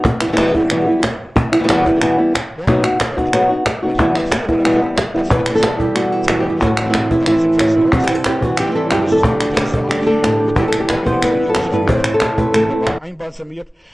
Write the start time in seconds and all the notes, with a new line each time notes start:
0.05 muted nylon-string guitar stroke, cajon bass
0.21 E3 G3 B3 E4, clap
0.28 B2 E3 G3 B3 E4
0.32 B2 E3 G3 B3 E4
0.37 E2 B2 E3 G3 B3 E4, cajon slap, clap
0.54 E3 G3 B3 E4, cajon bass, cajon slap
0.70 E2 B2 E3 G3 B3 E4, clap
0.86 E3 G3 B3 E4
1.03 muted nylon-string guitar stroke, cajon slap, clap
1.36 muted nylon-string guitar stroke, cajon bass
1.52 E3 G3 B3 E4, clap
1.59 B2 E3 G3 B3 E4
1.64 B2 E3 G3 B3 E4
1.68 E2 B2 E3 G3 B3 E4, cajon slap, clap
1.85 E3 G3 B3 E4, cajon bass, cajon slap
2.01 E2 B2 E3 G3 B3 E4, clap
2.18 E3 G3 B3 E4
2.34 muted nylon-string guitar stroke, cajon slap, clap
2.68 B2 F#3 B3 D#4 F#4, cajon bass
2.84 B3 D#4 F#4, clap
3.00 muted nylon-string guitar stroke, cajon slap, clap
3.17 B3 D#4 F#4, cajon bass, cajon slap
3.33 B2 F#3 B3 D#4 F#4, clap
3.49 B3 D#4 F#4
3.65 muted nylon-string guitar stroke, cajon slap, clap
3.83 B3 D#4 F#4
3.98 E2 B2 E3 G3 B3 E4, cajon bass, cajon slap
4.15 E3 G3 B3 E4, clap
4.32 muted nylon-string guitar stroke, cajon slap, clap
4.48 E3 G3 B3 E4, cajon bass, cajon slap
4.64 E2 B2 E3 G3 B3 E4, clap
4.81 E3 G3 B3 E4
4.97 muted nylon-string guitar stroke, cajon slap, clap
5.14 E3 G3 B3 E4
5.30 E2 B4, muted nylon-string guitar stroke, cajon bass
5.46 B2 E3 G3, clap
5.50 B2 B3 E4
5.54 B2 E3 G3 B3 E4 A4
5.59 E3 G3 B3 E4
5.63 E2 B2 E3 G3 B3 E4, cajon slap, clap
5.79 E3 G3 B3 E4 G4, cajon bass
5.95 E2 B2 E3 G3 B3 E4 F#4, clap
6.12 E4
6.28 E2 F#4, cajon slap, clap
6.40 G4
6.45 E3 G3 B3 E4
6.50 G4
6.61 A2 F#4, muted nylon-string guitar stroke, cajon bass, cajon slap
6.77 E3 A3, clap
6.81 E3 C4 E4
6.85 A3 C4 E4
6.89 E3 A3 C4 E4
6.94 A2 E3 A3 C4 E4, cajon slap, clap
7.10 E3 A3 C4 E4, cajon bass
7.26 A2 E3 A3 C4 E4, clap
7.59 A2, cajon slap, clap
7.76 B2 A3 C4 E4, cajon slap
7.92 C3 E3 G3 C4 E4 F#4, cajon bass
8.04 G4
8.08 G3 C4 E4, clap
8.15 A4
8.24 G3 C4 E4 G4, cajon slap, clap
8.41 E3 F#4, cajon bass
8.57 G4, muted nylon-string guitar stroke, clap
8.61 E3 G3 C4 E4
8.66 E3 G3 C4 E4
8.70 E3 G3 C4 E4
8.75 C3 E3 G3 C4 E4 A4
8.91 G2 E3 G3 C4 E4 G4, cajon slap, clap
9.02 G4
9.07 G3 C4 E4
9.12 A4
9.23 D3 A3 D4 G4, cajon bass
9.40 A3 D4 F#4 G4, clap
9.56 A3 D4 G4, cajon slap, clap
9.65 A4
9.72 G3 B3, cajon bass
9.89 G4, muted nylon-string guitar stroke, clap
9.97 D3 A3 D4 G4
10.01 D3 A3 D4 G4
10.06 D3 A3 D4 G4 A4
10.22 A2 D3 A3 D4 G4, cajon slap, clap
10.39 A3 D4 G4 A4, cajon slap
10.55 E2 B2 E3 G3 B3 E4 G4, cajon bass
10.68 E4 A4
10.73 E3 G3 B3, clap
10.80 G4
10.89 B4, muted nylon-string guitar stroke, cajon slap, clap
11.05 E3 G3 B3 E4 C5, cajon bass
11.22 E2 B2 E3 G3 B3 E4 B4, clap
11.39 E3 G3 B3 E4
11.49 A4
11.55 F#2, muted nylon-string guitar stroke, cajon slap, clap
11.71 G2 E3 G3 B3 E4 B4, cajon slap
11.87 A2 E3 A3 C4 E4 C5, cajon bass
12.04 A3 C4 E4, clap
12.14 A4
12.20 muted nylon-string guitar stroke, cajon slap, clap
12.37 A3 C4 E4 B4, cajon bass
12.54 A2 E3 A3 C4 E4 A4, clap
12.70 A3 C4 E4
12.87 E2 A4, muted nylon-string guitar stroke, cajon slap, clap